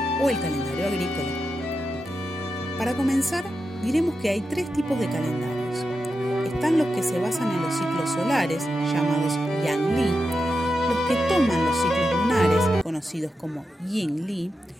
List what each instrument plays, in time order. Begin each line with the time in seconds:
Already playing: cello E2, viola C#4, violin G4 A5
0.28 violin G5
0.73 violin F#5
1.62 violin E5
2.08 cello F#2, viola B3, violin F#4 D5
3.46 cello F#2, viola A#3, violin F#4
3.93 viola B3
4.39 viola D4
4.84 cello B2, violin B4 F#5
5.05 violin D5 B5
5.26 viola F#4, violin B4 F#5
5.48 violin D5 B5
5.68 violin B4 F#5
5.90 violin D5 B5
6.10 cello B2, viola G4, violin B4 F#5
6.31 violin D5 B5
6.52 viola F#4, violin B4 F#5
6.74 violin D5 B5
6.94 violin B4 F#5
7.15 violin D5 B5
7.34 cello C#3, viola E4, violin E5 A#5
7.54 violin F#5 C#6
7.76 violin E5 A#5
7.95 violin F#5 C#6
8.15 violin E5 A#5
8.35 viola C#4, violin F#5 C#6
8.55 cello D3, viola D4, violin D5 B5
8.80 violin F#5 D6
9.02 violin D5 B5
9.24 violin F#5 D6
9.46 viola G4, violin D5 B5
9.69 violin F#5 D6
9.88 cello E2, violin E5 B5
10.09 violin G5 D6
10.29 viola B4, violin E5 B5
10.48 violin G5 D6
10.69 violin E5 B5
10.88 violin G5 D6
11.06 cello E2, viola C#5, violin E5 B5
11.28 violin G5 D6
11.48 viola B4, violin E5 B5
11.70 violin G5 D6
11.90 viola C#5, violin E5 B5
12.10 viola B4, violin G5 D6
12.31 cello F#2, viola A4, violin F#5 B5
12.51 violin D#5 A5
12.57 viola B4
12.65 viola A4
12.73 viola G4, violin F#5 B5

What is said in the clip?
o el calendario agrícola. Para comenzar, diremos que hay tres tipos de calendarios. Están los que se basan en los ciclos solares, llamados Yang Li, los que toman los ciclos lunares, conocidos como Yin Li,